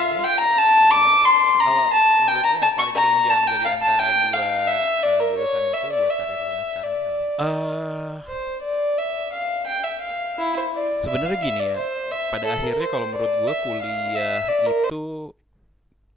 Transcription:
Already playing: F4 F5
0.24 G5
0.40 A#5
0.58 A5
0.91 D6
1.25 C6
1.60 A#5
1.93 A5
2.28 G5
2.44 A#5
2.62 A5
2.78 C#6
2.95 A#5
3.30 A5
3.47 G5
3.65 F5
3.82 A5
3.99 G5
4.33 F5
4.68 E5
5.03 D5
5.20 A#4
5.38 C#5
5.73 E5
5.92 D5
6.10 E5
6.83 D5
8.27 C5
8.62 D5
8.98 E5
9.32 F5
9.67 G5
9.83 E5
10.01 F5
10.38 E4
10.57 C5
10.74 D5
11.08 E5
11.25 F5
11.42 E5
11.59 D5
11.76 C5
12.11 E5
12.45 A4
12.63 A#4
12.80 C5
13.14 D5
13.47 E5
13.82 F5
14.15 E5
14.48 D5
14.66 A#4
14.84 C5

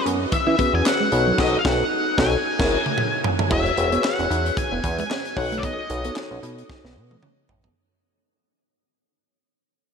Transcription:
0.06 F#2 B3, closed hi-hat
0.32 E3 E5, muted clean electric guitar stroke, kick, closed hi-hat
0.47 E3 C#4
0.58 B3 C#4 F#4 G#4 B4, kick, closed hi-hat
0.74 E2 G#5
0.86 F#5, snare, clap, closed hi-hat
1.00 G#3
1.12 B1 D#4 F#4 A4 C#5, muted clean electric guitar stroke, closed hi-hat
1.27 F#3
1.38 B1 D#4 F#4 A4 D#5, kick, snare, crash
1.59 F5
1.65 B1 D#4 F#4 A4 F#5, kick, snare
2.17 B1 D#4 F#4 A4 G#5, kick, snare
2.59 F#1 E4 G#4 A#4 C#5, kick, snare, crash
2.86 mid tom
2.98 mid tom
3.24 floor tom
3.39 floor tom
3.50 E1 E4 F#4 G#4 B4 C#5 E5, kick, crash
3.66 closed hi-hat
3.77 E1 F#4 G#4 B4 C#5, muted clean electric guitar stroke, closed hi-hat
3.92 B3 F#4 G#4 B4 C#5, closed hi-hat
4.04 F#5, muted clean electric guitar stroke, snare, clap
4.18 E1 C#4, closed hi-hat
4.30 E2 D#4, closed hi-hat
4.46 closed hi-hat
4.57 G#5, kick, closed hi-hat
4.72 E1 B3
4.83 E2, muted clean electric guitar stroke, kick, closed hi-hat
4.98 G#3 G#5, closed hi-hat
5.10 C#4, snare, clap
5.25 closed hi-hat
5.36 B1 D#4 F#4 A4 C#5 F#5, muted clean electric guitar stroke, kick, open hi-hat
5.52 A3, closed hi-hat
5.58 D5
5.63 B3 D#5, kick, closed hi-hat
5.89 B1 D#4 F#4 A4 C#5, muted clean electric guitar stroke, closed hi-hat
6.04 B3 D#4 F#4 A4 C#5, closed hi-hat
6.16 muted clean electric guitar stroke, snare, clap
6.31 B1 C#4
6.43 B2 D#4, closed hi-hat
6.58 closed hi-hat
6.69 kick, snare
6.84 B1 B3, snare
6.96 B2, muted clean electric guitar stroke
7.11 A3, high tom
7.23 C#4, mid tom
7.49 A1, muted clean electric guitar stroke, floor tom
7.64 B3, floor tom

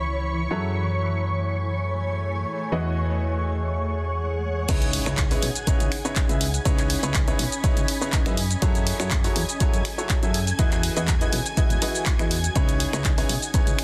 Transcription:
Already playing: C#2 C#3 E3 D#4 E4 G#4 B4 C#5 B5 C#6
0.51 F#2 F#3 E4 F#4 G#4 A4 C#5
0.58 A3
0.67 G#5
2.72 E2 E3 E4 F#4 G#4 B4 D#5
2.81 G#4
3.30 F#5
4.69 C#2 C#3 C#4 D#4 E4 G#4 B4 C#5 G#5 G#6, kick, closed hi-hat, crash, impact, shaker
4.82 closed hi-hat, shaker
4.93 open hi-hat
5.06 C#2 C#3 D#4 E4 G#4 B4 C#5, finger snap, shaker
5.17 kick, clap, closed hi-hat, shaker
5.28 C#3 D#4 E4 G#4 B4 C#5 D#5, open hi-hat, shaker
5.42 B1, open hi-hat
5.56 closed hi-hat, shaker
5.67 C#3 D#4 E4 G#4 B4 C#5 B5, kick, closed hi-hat, shaker
5.80 C#2, closed hi-hat, shaker
5.92 finger snap, open hi-hat
6.05 C#3 D#4 E4 G#4 B4 C#5, shaker
6.16 kick, clap, closed hi-hat, shaker
6.29 C#2 C#3 D#4 E4 G#4 B4 E5, closed hi-hat, shaker
6.41 open hi-hat
6.54 closed hi-hat, shaker
6.65 C#2 C#3 D#4 E4 G#4 B4 C#5, kick, closed hi-hat, shaker
6.78 clap, closed hi-hat, shaker
6.90 open hi-hat
7.03 C#2 C#3 D#4 E4 G#4 B4 C#5, closed hi-hat, shaker
7.14 kick, clap, closed hi-hat, shaker
7.28 C#3 D#4 E4 G#4 B4 C#5, closed hi-hat, shaker
7.39 B1, open hi-hat
7.52 closed hi-hat, shaker
7.64 C#3 D#4 E4 G#4 B4 C#5, kick, closed hi-hat, shaker
7.77 C#2, closed hi-hat, shaker
7.88 open hi-hat
8.01 C#3 D#4 E4 G#4 B4 C#5, shaker
8.12 kick, clap, closed hi-hat, shaker
8.26 F#2 D#4 E4 G#4 B4 E5, finger snap, closed hi-hat, shaker
8.37 open hi-hat
8.51 closed hi-hat, shaker
8.62 F#2 F#3 E4 F#4 G#4 A4 C#5, kick, closed hi-hat, shaker
8.72 A4, closed hi-hat, shaker
8.87 open hi-hat
9.00 F#2 F#3 E4 F#4 G#4 A4 C#5, finger snap, closed hi-hat, shaker
9.11 kick, clap, closed hi-hat, shaker
9.24 F#3 E4 F#4 G#4 A4 C#5, open hi-hat, shaker
9.30 G#5
9.36 E2, open hi-hat
9.49 closed hi-hat, shaker
9.60 F#3 E4 F#4 G#4 A4 C#5, kick, closed hi-hat, shaker
9.74 F#2, closed hi-hat, shaker
9.85 finger snap, open hi-hat
9.98 F#3 E4 F#4 G#4 A4 C#5, shaker
10.09 kick, clap, closed hi-hat, shaker
10.23 F#2 F#3 E4 F#4 G#4 A4 E5, closed hi-hat, shaker
10.34 open hi-hat
10.47 closed hi-hat, shaker
10.59 E2 E3 E4 F#4 G#4 B4 D#5, kick, closed hi-hat, shaker
10.71 clap, closed hi-hat, shaker
10.83 open hi-hat
10.96 E2 E3 E4 F#4 G#4 B4 D#5, closed hi-hat, shaker
11.08 kick, clap, closed hi-hat, shaker
11.17 E3 E4 F#4 G#4 B4 D#5, closed hi-hat
11.21 D#5, shaker
11.33 B1, open hi-hat
11.46 closed hi-hat, shaker
11.57 E3 E4 F#4 G#4 B4 D#5, kick, closed hi-hat, shaker
11.70 E1, closed hi-hat, shaker
11.82 E3 E4 F#4 G#4 B4 D#5, open hi-hat
11.95 shaker
12.06 kick, clap, closed hi-hat, shaker
12.19 E2 E3 E4 F#4 G#4 B4 D#5, finger snap, closed hi-hat, shaker
12.31 open hi-hat
12.44 closed hi-hat, shaker
12.56 C#2 C#3 C#4 D#4 E4 G#4 B4 C#5, kick, closed hi-hat, shaker
12.69 closed hi-hat, shaker
12.80 open hi-hat
12.93 C#2 C#3 D#4 E4 G#4 B4 C#5, finger snap, closed hi-hat, shaker
13.04 kick, clap, closed hi-hat, shaker
13.18 C#3 D#4 E4 G#4 B4 C#5, open hi-hat, shaker
13.29 B1 B5, open hi-hat
13.42 closed hi-hat, shaker
13.54 C#3 D#4 E4 G#4 B4 C#5, kick, closed hi-hat, shaker
13.67 C#2, closed hi-hat, shaker
13.79 finger snap, open hi-hat

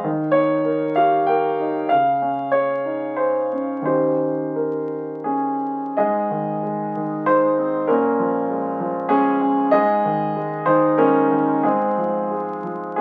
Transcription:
0.04 D#3
0.31 D#4 C#5
0.65 A#4
0.96 G4 F5
1.27 A#4 G5
1.60 D#4
1.89 C#3 F5
2.22 C#4
2.52 G#4 C#5
2.85 D#4
3.17 G#4 C5
3.52 C#4
3.82 D#3 C#4 D#4 C5
3.86 G4
4.56 A#4
5.24 C#4 G#4
5.97 G#2 G#4 D#5
6.31 D#3
6.63 G#3
6.96 D#3
7.26 G#3 D#4 C5
7.58 C4
7.87 A#2 C#4 A#4
8.19 F3
8.50 G#3
8.80 F3
9.09 G#3 C#4 G#4
9.42 C#4
9.71 G#2 G#4 D#5
10.05 D#3
10.36 G#3
10.66 D#3 D#4 C5
10.98 G#3 C#4 A#4
11.31 D#3
11.63 G#2 C4 G#4
11.98 F3
12.31 G#3
12.63 F3
12.96 G#4

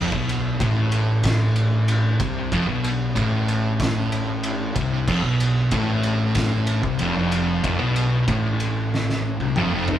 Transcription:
Already playing: F1 F2
0.12 B1 B2, kick
0.29 ride
0.60 A1 A2, kick, ride
0.92 ride
1.23 kick, snare, ride
1.56 ride
1.88 ride
2.20 C2 C3, kick, ride
2.52 F1 F2, kick, ride
2.68 B1 B2
2.84 ride
3.15 A1 A2, kick, ride
3.48 ride
3.80 kick, snare, ride
4.12 ride
4.43 ride
4.76 C2 C3, kick, ride
5.08 F1 F2, kick, crash
5.24 B1 B2
5.40 ride
5.71 A1 A2, kick, ride
6.03 ride
6.35 kick, snare, ride
6.67 ride
6.83 C2 C3, kick
6.99 F1 F2, ride
7.16 F1 F2
7.32 ride
7.64 F1 F2, kick, ride
7.80 B1 B2
7.96 ride
8.27 A1 A2, kick, ride
8.60 ride
8.94 snare
9.10 snare
9.40 C2 C3, high tom
9.56 F1 F2, mid tom
9.72 F1 F2
9.88 floor tom

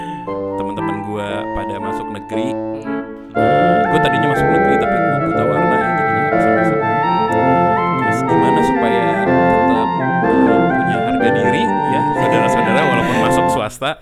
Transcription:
Already playing: A5
0.27 G2 C6
0.51 A#5
0.77 E3 E4 G4 A5
0.89 G5
1.16 A#5
1.28 A2 A#5
1.80 A3 D4 F4 A5
2.32 A2
2.84 A3 C#4 E4
3.36 D2 A2 A4 D5 F5
3.50 D3
3.62 F3
3.75 A3
3.85 F3 F5 A5
3.99 D3
4.12 A2
4.24 D3
4.34 C#2 C#3 E5 G5
4.48 E3
4.59 G3
4.72 A3
4.82 G3 D5 F5
4.97 E3
5.09 C#3
5.20 E3 C#5 E5
5.31 D2 A2 D5 F5
5.46 D3
5.56 F3 F5 A5
5.70 A3
5.82 F3 E5 G5
5.96 D3
6.08 A2
6.21 D3
6.32 A2 F3 D5 F5
6.45 A3
6.57 F3 E5 G5
6.69 D3
6.81 A2 F5 A5
6.94 D3
7.03 F3 G5 A#5
7.18 A3
7.28 F2 A2 A4 F5 A5
7.42 C3
7.55 F3
7.67 A3
7.77 F3 A5 C6
7.93 C3
8.02 A2 F5 A5
8.17 C3
8.27 E2 E3 G4 G5 A#5
8.42 G3
8.54 A#3
8.66 C4
8.75 A#3 F5 A5
8.91 G3
9.02 E3
9.13 G3 E5 G5
9.25 F2 C3 F4 F5 A5
9.38 F3
9.51 A3
9.62 C4
9.74 A3 G5 A#5
9.87 F3
9.99 C3 E5 G5
10.11 F3
10.22 C2 A3 F5 A5
10.34 C4
10.46 A3 D5 F5
10.58 F3
10.70 C3 E5 G5
10.83 F3
10.94 A3 D5 F5
11.07 C4
11.19 G2 A#2 D4 D5 G5
11.31 D3
11.43 G3 F5 A5
11.55 A#3
11.67 G3 G5 A#5
11.78 D3
11.90 A#2
12.03 D3
12.15 C3 E4 F5 A5
12.28 E3
12.40 G3
12.52 A#3
12.64 G3 E5 G5
12.77 E3
12.89 C3
13.01 E3 D5 F5
13.12 F2 A2 F4 F5 A5
13.25 C3
13.37 F3
13.49 A3

